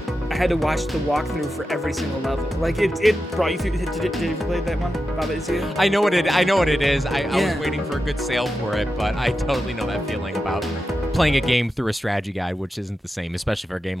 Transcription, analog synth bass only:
0, 0, Header, 1, 2, 480
1, 0, Start_track
1, 0, Tempo, 540541
1, 1273, Time_signature, 4, 2, 24, 8
1, 10247, End_track
2, 0, Start_track
2, 0, Title_t, "Analog synth bass"
2, 0, Program_c, 0, 38
2, 71, Note_on_c, 0, 35, 99
2, 239, Note_off_c, 0, 35, 0
2, 311, Note_on_c, 0, 35, 103
2, 479, Note_off_c, 0, 35, 0
2, 550, Note_on_c, 0, 34, 92
2, 719, Note_off_c, 0, 34, 0
2, 791, Note_on_c, 0, 35, 106
2, 960, Note_off_c, 0, 35, 0
2, 1032, Note_on_c, 0, 35, 103
2, 1200, Note_off_c, 0, 35, 0
2, 1272, Note_on_c, 0, 40, 99
2, 1440, Note_off_c, 0, 40, 0
2, 1632, Note_on_c, 0, 40, 97
2, 1716, Note_off_c, 0, 40, 0
2, 1752, Note_on_c, 0, 40, 104
2, 1920, Note_off_c, 0, 40, 0
2, 1990, Note_on_c, 0, 40, 97
2, 2159, Note_off_c, 0, 40, 0
2, 2231, Note_on_c, 0, 40, 110
2, 2399, Note_off_c, 0, 40, 0
2, 2472, Note_on_c, 0, 39, 96
2, 2640, Note_off_c, 0, 39, 0
2, 2712, Note_on_c, 0, 40, 98
2, 2880, Note_off_c, 0, 40, 0
2, 2952, Note_on_c, 0, 40, 102
2, 3120, Note_off_c, 0, 40, 0
2, 3192, Note_on_c, 0, 32, 107
2, 3360, Note_off_c, 0, 32, 0
2, 3552, Note_on_c, 0, 32, 99
2, 3636, Note_off_c, 0, 32, 0
2, 3672, Note_on_c, 0, 32, 99
2, 3840, Note_off_c, 0, 32, 0
2, 3911, Note_on_c, 0, 32, 93
2, 4080, Note_off_c, 0, 32, 0
2, 4151, Note_on_c, 0, 32, 107
2, 4320, Note_off_c, 0, 32, 0
2, 4391, Note_on_c, 0, 30, 87
2, 4559, Note_off_c, 0, 30, 0
2, 4632, Note_on_c, 0, 32, 97
2, 4800, Note_off_c, 0, 32, 0
2, 4872, Note_on_c, 0, 32, 99
2, 5040, Note_off_c, 0, 32, 0
2, 5112, Note_on_c, 0, 39, 107
2, 5280, Note_off_c, 0, 39, 0
2, 5472, Note_on_c, 0, 39, 98
2, 5556, Note_off_c, 0, 39, 0
2, 5592, Note_on_c, 0, 39, 103
2, 5760, Note_off_c, 0, 39, 0
2, 5831, Note_on_c, 0, 39, 104
2, 5999, Note_off_c, 0, 39, 0
2, 6071, Note_on_c, 0, 39, 106
2, 6240, Note_off_c, 0, 39, 0
2, 6313, Note_on_c, 0, 37, 91
2, 6553, Note_on_c, 0, 39, 108
2, 6566, Note_off_c, 0, 37, 0
2, 6721, Note_off_c, 0, 39, 0
2, 6793, Note_on_c, 0, 39, 102
2, 6961, Note_off_c, 0, 39, 0
2, 7032, Note_on_c, 0, 35, 107
2, 7200, Note_off_c, 0, 35, 0
2, 7393, Note_on_c, 0, 35, 97
2, 7476, Note_off_c, 0, 35, 0
2, 7513, Note_on_c, 0, 35, 103
2, 7681, Note_off_c, 0, 35, 0
2, 7751, Note_on_c, 0, 35, 99
2, 7920, Note_off_c, 0, 35, 0
2, 7991, Note_on_c, 0, 35, 102
2, 8159, Note_off_c, 0, 35, 0
2, 8231, Note_on_c, 0, 34, 88
2, 8399, Note_off_c, 0, 34, 0
2, 8473, Note_on_c, 0, 35, 107
2, 8641, Note_off_c, 0, 35, 0
2, 8713, Note_on_c, 0, 35, 102
2, 8881, Note_off_c, 0, 35, 0
2, 8953, Note_on_c, 0, 40, 98
2, 9121, Note_off_c, 0, 40, 0
2, 9313, Note_on_c, 0, 40, 100
2, 9397, Note_off_c, 0, 40, 0
2, 9433, Note_on_c, 0, 40, 104
2, 9601, Note_off_c, 0, 40, 0
2, 9671, Note_on_c, 0, 40, 102
2, 9839, Note_off_c, 0, 40, 0
2, 9911, Note_on_c, 0, 40, 107
2, 10080, Note_off_c, 0, 40, 0
2, 10153, Note_on_c, 0, 39, 102
2, 10247, Note_off_c, 0, 39, 0
2, 10247, End_track
0, 0, End_of_file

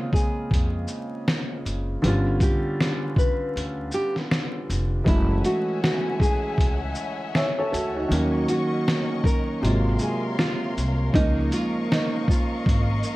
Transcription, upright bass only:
0, 0, Header, 1, 2, 480
1, 0, Start_track
1, 0, Key_signature, -5, "major"
1, 0, Tempo, 759494
1, 1280, Time_signature, 4, 2, 24, 8
1, 8313, End_track
2, 0, Start_track
2, 0, Title_t, "Upright bass"
2, 0, Program_c, 0, 32
2, 325, Note_on_c, 0, 41, 81
2, 536, Note_off_c, 0, 41, 0
2, 1045, Note_on_c, 0, 30, 78
2, 1256, Note_off_c, 0, 30, 0
2, 1289, Note_on_c, 0, 31, 105
2, 1498, Note_off_c, 0, 31, 0
2, 2249, Note_on_c, 0, 38, 81
2, 2458, Note_off_c, 0, 38, 0
2, 2967, Note_on_c, 0, 29, 89
2, 3177, Note_off_c, 0, 29, 0
2, 3202, Note_on_c, 0, 30, 95
2, 3414, Note_off_c, 0, 30, 0
2, 4161, Note_on_c, 0, 37, 74
2, 4374, Note_off_c, 0, 37, 0
2, 4886, Note_on_c, 0, 38, 82
2, 5096, Note_off_c, 0, 38, 0
2, 5124, Note_on_c, 0, 39, 92
2, 5335, Note_off_c, 0, 39, 0
2, 6084, Note_on_c, 0, 32, 102
2, 6295, Note_off_c, 0, 32, 0
2, 6806, Note_on_c, 0, 36, 78
2, 7016, Note_off_c, 0, 36, 0
2, 7043, Note_on_c, 0, 37, 106
2, 7255, Note_off_c, 0, 37, 0
2, 8005, Note_on_c, 0, 32, 84
2, 8216, Note_off_c, 0, 32, 0
2, 8313, End_track
0, 0, End_of_file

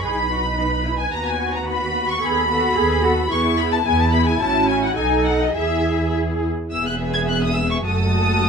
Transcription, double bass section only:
0, 0, Header, 1, 2, 480
1, 0, Start_track
1, 0, Key_signature, 4, "major"
1, 0, Tempo, 546946
1, 30, Time_signature, 2, 2, 24, 8
1, 3870, Tempo, 576923
1, 6270, Tempo, 553506
1, 7303, End_track
2, 0, Start_track
2, 0, Title_t, "Double bass section"
2, 0, Program_c, 0, 48
2, 26, Note_on_c, 0, 35, 43
2, 985, Note_on_c, 0, 39, 48
2, 989, Note_off_c, 0, 35, 0
2, 1925, Note_off_c, 0, 39, 0
2, 1952, Note_on_c, 0, 39, 52
2, 2370, Note_off_c, 0, 39, 0
2, 2428, Note_on_c, 0, 39, 55
2, 2850, Note_off_c, 0, 39, 0
2, 2908, Note_on_c, 0, 40, 57
2, 3333, Note_off_c, 0, 40, 0
2, 3392, Note_on_c, 0, 40, 62
2, 3814, Note_off_c, 0, 40, 0
2, 3869, Note_on_c, 0, 33, 54
2, 4305, Note_off_c, 0, 33, 0
2, 4342, Note_on_c, 0, 35, 56
2, 4822, Note_off_c, 0, 35, 0
2, 4825, Note_on_c, 0, 40, 49
2, 5606, Note_off_c, 0, 40, 0
2, 5791, Note_on_c, 0, 28, 56
2, 6716, Note_off_c, 0, 28, 0
2, 6750, Note_on_c, 0, 30, 62
2, 7303, Note_off_c, 0, 30, 0
2, 7303, End_track
0, 0, End_of_file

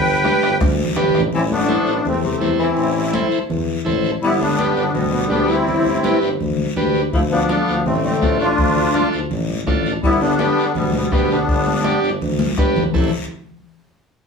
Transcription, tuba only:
0, 0, Header, 1, 2, 480
1, 0, Start_track
1, 0, Key_signature, 0, "minor"
1, 0, Tempo, 362976
1, 1752, Time_signature, 4, 2, 24, 8
1, 18863, End_track
2, 0, Start_track
2, 0, Title_t, "Tuba"
2, 0, Program_c, 0, 58
2, 0, Note_on_c, 0, 31, 101
2, 415, Note_off_c, 0, 31, 0
2, 559, Note_on_c, 0, 31, 99
2, 749, Note_off_c, 0, 31, 0
2, 807, Note_on_c, 0, 38, 97
2, 1185, Note_off_c, 0, 38, 0
2, 1280, Note_on_c, 0, 31, 86
2, 1492, Note_off_c, 0, 31, 0
2, 1516, Note_on_c, 0, 33, 97
2, 1730, Note_off_c, 0, 33, 0
2, 1753, Note_on_c, 0, 33, 93
2, 2327, Note_off_c, 0, 33, 0
2, 2467, Note_on_c, 0, 33, 89
2, 2660, Note_off_c, 0, 33, 0
2, 2705, Note_on_c, 0, 40, 87
2, 3090, Note_off_c, 0, 40, 0
2, 3181, Note_on_c, 0, 40, 87
2, 3567, Note_off_c, 0, 40, 0
2, 3658, Note_on_c, 0, 33, 87
2, 4237, Note_off_c, 0, 33, 0
2, 4619, Note_on_c, 0, 40, 88
2, 5005, Note_off_c, 0, 40, 0
2, 5101, Note_on_c, 0, 33, 86
2, 5486, Note_off_c, 0, 33, 0
2, 5575, Note_on_c, 0, 31, 88
2, 6154, Note_off_c, 0, 31, 0
2, 6298, Note_on_c, 0, 31, 88
2, 6492, Note_off_c, 0, 31, 0
2, 6536, Note_on_c, 0, 38, 90
2, 6922, Note_off_c, 0, 38, 0
2, 7016, Note_on_c, 0, 38, 86
2, 7402, Note_off_c, 0, 38, 0
2, 7497, Note_on_c, 0, 31, 86
2, 8074, Note_off_c, 0, 31, 0
2, 8223, Note_on_c, 0, 31, 83
2, 8414, Note_off_c, 0, 31, 0
2, 8463, Note_on_c, 0, 38, 90
2, 8846, Note_off_c, 0, 38, 0
2, 8954, Note_on_c, 0, 38, 86
2, 9333, Note_off_c, 0, 38, 0
2, 9432, Note_on_c, 0, 38, 94
2, 10004, Note_off_c, 0, 38, 0
2, 10150, Note_on_c, 0, 38, 91
2, 10339, Note_off_c, 0, 38, 0
2, 10392, Note_on_c, 0, 33, 92
2, 10772, Note_off_c, 0, 33, 0
2, 10869, Note_on_c, 0, 33, 87
2, 11251, Note_off_c, 0, 33, 0
2, 11350, Note_on_c, 0, 38, 94
2, 11924, Note_off_c, 0, 38, 0
2, 12072, Note_on_c, 0, 38, 79
2, 12261, Note_off_c, 0, 38, 0
2, 12313, Note_on_c, 0, 33, 89
2, 12694, Note_off_c, 0, 33, 0
2, 12788, Note_on_c, 0, 33, 86
2, 13171, Note_off_c, 0, 33, 0
2, 13266, Note_on_c, 0, 31, 90
2, 13842, Note_off_c, 0, 31, 0
2, 14227, Note_on_c, 0, 38, 96
2, 14611, Note_off_c, 0, 38, 0
2, 14709, Note_on_c, 0, 38, 81
2, 15093, Note_off_c, 0, 38, 0
2, 15186, Note_on_c, 0, 31, 96
2, 15764, Note_off_c, 0, 31, 0
2, 15910, Note_on_c, 0, 31, 88
2, 16102, Note_off_c, 0, 31, 0
2, 16153, Note_on_c, 0, 38, 94
2, 16536, Note_off_c, 0, 38, 0
2, 16634, Note_on_c, 0, 31, 87
2, 17017, Note_off_c, 0, 31, 0
2, 17116, Note_on_c, 0, 33, 80
2, 17338, Note_off_c, 0, 33, 0
2, 18863, End_track
0, 0, End_of_file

